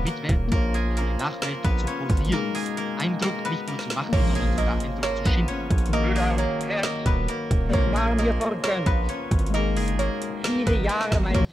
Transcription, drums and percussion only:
0.07 closed hi-hat medium
0.29 kick loud
0.29 closed hi-hat medium
0.52 kick loud
0.52 closed hi-hat medium
0.74 closed hi-hat medium
0.97 closed hi-hat medium
1.19 closed hi-hat medium
1.42 snare loud
1.42 closed hi-hat medium
1.65 kick loud
1.65 closed hi-hat medium
1.87 closed hi-hat medium
2.10 kick loud
2.10 closed hi-hat medium
2.17 closed hi-hat medium
2.25 closed hi-hat soft
2.32 closed hi-hat medium
2.55 closed hi-hat soft
2.55 open hi-hat medium
2.66 closed hi-hat medium
2.77 closed hi-hat medium
3.00 closed hi-hat medium
3.22 snare loud
3.22 closed hi-hat medium
3.45 closed hi-hat medium
3.68 closed hi-hat medium
3.79 snare medium
3.90 snare loud
3.90 closed hi-hat medium
4.13 kick loud
4.13 closed hi-hat medium
4.13 crash loud
4.35 closed hi-hat medium
4.58 closed hi-hat medium
4.80 closed hi-hat medium
5.03 snare loud
5.03 closed hi-hat medium
5.25 kick loud
5.25 closed hi-hat medium
5.48 closed hi-hat medium
5.70 kick loud
5.70 closed hi-hat medium
5.78 closed hi-hat medium
5.86 closed hi-hat soft
5.93 closed hi-hat medium
6.16 open hi-hat medium
6.38 closed hi-hat medium
6.61 closed hi-hat medium
6.83 snare loud
6.83 closed hi-hat medium
7.06 kick loud
7.06 closed hi-hat medium
7.28 closed hi-hat medium
7.51 kick loud
7.51 closed hi-hat medium
7.73 kick loud
7.73 closed hi-hat medium
7.96 closed hi-hat medium
8.19 closed hi-hat medium
8.41 closed hi-hat medium
8.64 snare loud
8.64 closed hi-hat medium
8.86 kick loud
8.86 closed hi-hat medium
9.09 closed hi-hat medium
9.31 kick loud
9.31 closed hi-hat medium
9.39 closed hi-hat medium
9.46 closed hi-hat soft
9.54 closed hi-hat medium
9.77 closed hi-hat soft
9.77 open hi-hat medium
9.88 closed hi-hat medium
9.99 closed hi-hat medium
10.22 closed hi-hat medium
10.44 snare loud
10.44 closed hi-hat medium
10.67 kick loud
10.67 closed hi-hat medium
10.89 closed hi-hat medium
11.01 snare medium
11.12 kick loud
11.12 snare loud
11.12 closed hi-hat medium
11.34 kick loud
11.34 closed hi-hat medium

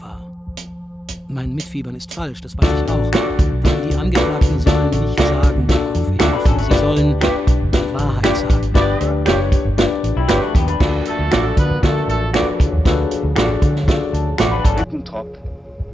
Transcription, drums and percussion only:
0.57 closed hi-hat medium
1.08 closed hi-hat medium
1.60 closed hi-hat medium
2.11 closed hi-hat medium
2.62 kick loud
2.62 snare medium
2.62 closed hi-hat medium
2.87 closed hi-hat medium
3.13 finger snap medium
3.13 snare loud
3.13 closed hi-hat medium
3.39 kick medium
3.39 closed hi-hat medium
3.65 kick medium
3.65 snare loud
3.65 closed hi-hat medium
3.91 closed hi-hat medium
4.15 finger snap medium
4.15 snare loud
4.15 closed hi-hat medium
4.41 kick medium
4.41 closed hi-hat medium
4.67 kick medium
4.67 snare medium
4.67 closed hi-hat medium
4.92 closed hi-hat medium
5.18 finger snap loud
5.18 snare loud
5.18 closed hi-hat medium
5.43 kick medium
5.43 closed hi-hat medium
5.69 kick loud
5.69 snare loud
5.69 closed hi-hat medium
5.95 closed hi-hat medium
6.19 finger snap medium
6.19 snare medium
6.19 closed hi-hat medium
6.46 kick medium
6.46 closed hi-hat medium
6.58 closed hi-hat soft
6.71 kick medium
6.71 snare medium
6.71 closed hi-hat medium
6.96 closed hi-hat medium
7.21 finger snap medium
7.21 snare loud
7.21 closed hi-hat medium
7.47 kick medium
7.47 closed hi-hat medium
7.73 kick medium
7.73 snare loud
7.73 closed hi-hat medium
7.99 closed hi-hat medium
8.24 finger snap medium
8.24 snare medium
8.24 closed hi-hat medium
8.50 kick medium
8.50 closed hi-hat medium
8.62 closed hi-hat soft
8.75 kick medium
8.75 snare medium
8.75 closed hi-hat medium
9.01 closed hi-hat medium
9.26 finger snap medium
9.26 snare loud
9.26 closed hi-hat medium
9.52 kick medium
9.52 closed hi-hat medium
9.78 snare loud
9.78 closed hi-hat medium
10.04 closed hi-hat medium
10.28 finger snap medium
10.28 snare medium
10.28 closed hi-hat medium
10.55 kick medium
10.55 closed hi-hat medium
10.68 closed hi-hat soft
10.80 kick medium
10.80 snare medium
10.80 crash medium
11.05 closed hi-hat medium
11.31 finger snap medium
11.31 snare loud
11.31 closed hi-hat medium
11.57 kick medium
11.57 closed hi-hat medium
11.83 kick medium
11.83 snare loud
11.83 closed hi-hat medium
12.09 closed hi-hat medium
12.34 finger snap medium
12.34 snare medium
12.34 closed hi-hat medium
12.60 kick medium
12.60 closed hi-hat medium
12.85 kick loud
12.85 snare medium
12.85 closed hi-hat medium
13.11 closed hi-hat medium
13.36 finger snap medium
13.36 snare loud
13.36 closed hi-hat medium
13.62 kick medium
13.62 closed hi-hat medium
13.76 snare soft
13.88 kick medium
13.88 snare loud
13.88 closed hi-hat medium
14.14 closed hi-hat medium
14.38 finger snap medium
14.38 snare medium
14.38 closed hi-hat medium
14.65 kick medium
14.65 closed hi-hat medium
14.77 closed hi-hat soft

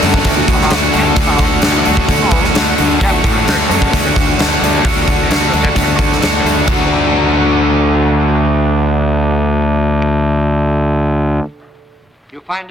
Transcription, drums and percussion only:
0.02 open hi-hat medium
0.14 kick medium
0.25 kick medium
0.25 open hi-hat medium
0.48 kick medium
0.48 open hi-hat medium
0.61 snare soft
0.70 snare loud
0.70 open hi-hat medium
0.94 open hi-hat medium
1.16 kick loud
1.16 open hi-hat medium
1.38 kick medium
1.38 open hi-hat soft
1.62 snare loud
1.62 open hi-hat medium
1.85 open hi-hat soft
1.97 kick medium
2.09 kick medium
2.09 open hi-hat medium
2.31 kick medium
2.31 open hi-hat soft
2.44 snare soft
2.55 snare loud
2.55 open hi-hat medium
2.78 open hi-hat medium
3.01 kick loud
3.01 open hi-hat medium
3.24 kick medium
3.24 open hi-hat medium
3.48 snare medium
3.48 open hi-hat medium
3.71 open hi-hat medium
3.82 kick medium
3.93 kick medium
3.93 open hi-hat medium
4.16 kick medium
4.16 open hi-hat medium
4.39 snare loud
4.39 open hi-hat medium
4.64 open hi-hat medium
4.85 kick loud
4.85 open hi-hat medium
5.08 kick medium
5.08 open hi-hat medium
5.31 snare medium
5.31 open hi-hat medium
5.54 open hi-hat soft
5.65 kick medium
5.76 kick medium
5.76 open hi-hat medium
5.99 kick medium
5.99 open hi-hat soft
6.12 snare soft
6.22 snare loud
6.22 open hi-hat medium
6.46 open hi-hat soft
6.68 kick medium
6.68 crash medium

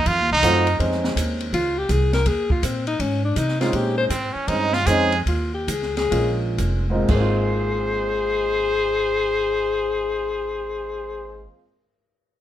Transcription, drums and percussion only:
0.06 kick soft
0.06 ride medium
0.43 kick soft
0.43 hi-hat pedal medium
0.43 ride medium
0.67 ride soft
0.80 kick soft
0.80 ride medium
0.92 snare soft
1.04 snare medium
1.16 kick soft
1.16 hi-hat pedal medium
1.16 ride medium
1.41 ride soft
1.53 kick soft
1.53 ride medium
1.89 kick soft
1.89 hi-hat pedal soft
1.89 ride medium
2.13 snare soft
2.13 ride soft
2.26 kick soft
2.26 ride medium
2.50 kick medium
2.63 kick soft
2.63 hi-hat pedal medium
2.63 ride medium
2.87 ride soft
2.99 kick soft
2.99 ride medium
3.36 kick soft
3.36 hi-hat pedal medium
3.36 ride medium
3.49 snare soft
3.61 snare soft
3.61 ride soft
3.73 kick soft
3.73 ride medium
4.10 kick soft
4.10 hi-hat pedal medium
4.10 ride medium
4.48 kick soft
4.48 ride medium
4.73 snare soft
4.86 kick soft
4.86 hi-hat pedal medium
4.86 ride medium
5.12 ride soft
5.26 kick soft
5.26 ride medium
5.68 kick soft
5.68 hi-hat pedal medium
5.68 ride medium
5.83 snare soft
5.97 snare soft
5.97 ride soft
6.12 kick soft
6.12 ride medium
6.58 kick soft
6.58 hi-hat pedal medium
6.58 ride medium
7.08 kick medium
7.08 crash medium

